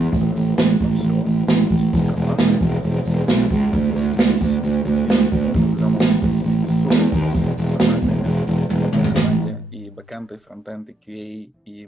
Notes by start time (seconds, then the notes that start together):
0.13 A1, kick, open hi-hat
0.35 A1, open hi-hat
0.58 A1, snare, open hi-hat
0.80 A1, kick, open hi-hat
1.02 A1, open hi-hat
1.25 A1, open hi-hat
1.47 A1, snare, open hi-hat
1.70 A1, kick, open hi-hat
1.93 E1, kick, open hi-hat
2.16 E1, open hi-hat
2.38 E1, snare, open hi-hat
2.61 E1, kick, open hi-hat
2.83 E1, open hi-hat
3.05 E1, open hi-hat
3.28 B1, snare, open hi-hat
3.50 C#2, kick, open hi-hat
3.73 D2, kick, open hi-hat
3.94 D2, open hi-hat
4.17 D2, snare, open hi-hat
4.40 D2, kick, open hi-hat
4.64 D2, open hi-hat
4.86 D2, open hi-hat
5.09 D2, snare, open hi-hat
5.32 D2, kick, open hi-hat
5.54 A1, kick, open hi-hat
5.77 A1, open hi-hat
5.99 A1, snare, open hi-hat
6.22 A1, kick, open hi-hat
6.44 A1, open hi-hat
6.67 A1, open hi-hat
6.89 E2, snare, open hi-hat
7.12 D#2, kick, open hi-hat
7.34 E1, kick, open hi-hat
7.57 E1, open hi-hat
7.79 E1, snare, open hi-hat
8.02 E1, kick, open hi-hat
8.24 E1, open hi-hat
8.47 E1, open hi-hat
8.69 E1, high tom
8.93 G#1, mid tom
9.04 floor tom
9.15 A1, snare, floor tom, splash